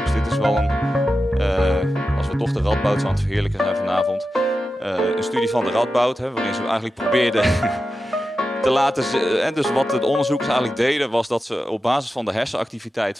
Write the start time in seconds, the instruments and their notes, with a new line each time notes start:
Already playing: grand piano G#3 A#3 C#4 F4
0.06 picked electric bass C#2
0.32 picked electric bass C#3, synth pluck C#5
0.44 picked electric bass C#3, synth pluck F5
0.57 picked electric bass C#2, synth pluck F5
0.69 grand piano G#3 A#3 C#4 F4
0.82 picked electric bass C#3
0.95 picked electric bass C#3, synth pluck C#5
1.07 picked electric bass A#1, synth pluck A#4
1.32 picked electric bass C2
1.58 picked electric bass C#2, grand piano G#3 A#3 C#4 G#4, synth pluck A#4
1.83 picked electric bass C#3
1.95 grand piano G#3 A#3 C#4 F4
2.08 picked electric bass C#2
2.33 picked electric bass C#3
2.46 picked electric bass C#3
2.59 picked electric bass C#2
2.71 grand piano G#3 A#3 C#4 F4
2.84 picked electric bass C#3
2.96 picked electric bass C#3
3.09 picked electric bass G1
3.34 picked electric bass G#1
3.59 grand piano A#3 C4 D4 F4, synth pluck D5
3.98 synth pluck D5
4.35 grand piano A#3 C4 D4 F4, synth pluck C5
4.98 grand piano A#3 C4 D4 F4, synth pluck A4
5.36 synth pluck A#4
5.61 grand piano A#3 C4 D4 G4
6.37 grand piano A#3 C4 D4 F4
7.00 grand piano A#3 C4 D4 F4
7.06 synth pluck D5
7.12 synth pluck C#5
7.37 grand piano G#3 A#3 C#4 F4, synth pluck D#5
7.63 synth pluck F5
8.13 synth pluck D#5
8.38 grand piano G#3 A#3 C#4 F4, synth pluck C#5
8.64 synth pluck C5
9.01 grand piano G#3 A#3 C#4 F4
9.14 synth pluck A#4
9.64 grand piano G#3 A#3 C#4 F4, synth pluck G#4
9.90 synth pluck C#5
10.15 synth pluck C#5
10.40 grand piano G#3 A#3 C#4 F4